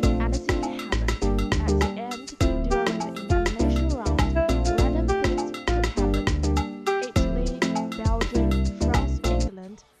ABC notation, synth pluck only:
X:1
M:4/4
L:1/16
Q:"Swing 16ths" 1/4=101
K:Dm
V:1 name="Synth pluck"
[A,CDF]2 z [A,CDF] z4 [G,B,DG]2 z [G,B,DG] z4 | [F,A,CE]2 z [F,A,CE] z4 [G,B,DE]2 z [G,B,DE] z2 [A,CDF]2 | [A,CDF]2 z [A,CDF] z4 [G,B,DG]2 z [G,B,DG] z4 | [F,A,CE]2 z [F,A,CE] z4 [G,B,DE]2 z [G,B,DE] z2 [A,CDF]2 |]